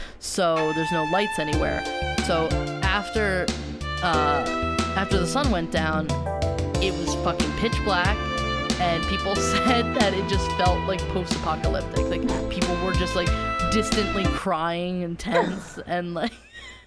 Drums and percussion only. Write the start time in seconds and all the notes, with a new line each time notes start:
1.53 kick, closed hi-hat
1.85 closed hi-hat
2.18 snare, closed hi-hat
2.51 kick, closed hi-hat
2.67 closed hi-hat
2.83 kick, closed hi-hat
3.16 closed hi-hat
3.48 snare, closed hi-hat
3.81 closed hi-hat
3.97 closed hi-hat
4.13 closed hi-hat
4.46 closed hi-hat
4.79 snare, closed hi-hat
5.11 kick, closed hi-hat
5.28 closed hi-hat
5.44 kick, snare, closed hi-hat
5.77 closed hi-hat, high tom
5.93 high tom
6.09 closed hi-hat, mid tom
6.42 closed hi-hat, floor tom
6.59 closed hi-hat, floor tom
6.75 kick, closed hi-hat, crash
7.07 closed hi-hat
7.40 snare, closed hi-hat
7.72 kick, closed hi-hat
7.89 closed hi-hat
8.05 kick, closed hi-hat
8.38 closed hi-hat
8.70 snare, closed hi-hat
9.03 closed hi-hat
9.19 closed hi-hat
9.35 closed hi-hat
9.68 closed hi-hat
10.00 snare, closed hi-hat
10.33 kick, closed hi-hat
10.50 closed hi-hat
10.66 kick, closed hi-hat
10.99 closed hi-hat
11.31 snare, closed hi-hat
11.64 kick, closed hi-hat
11.80 closed hi-hat
11.96 kick, closed hi-hat
12.29 closed hi-hat
12.62 snare, closed hi-hat
12.94 kick, closed hi-hat
13.11 closed hi-hat
13.27 kick, closed hi-hat
13.59 closed hi-hat
13.92 snare, closed hi-hat
14.25 kick, closed hi-hat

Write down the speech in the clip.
so there's no lights anywhere. So after uh, after the sun went down, it was fucking pitch black and people said that it just felt like post-apocalyptic. Like people were just like distantly crying and tense and like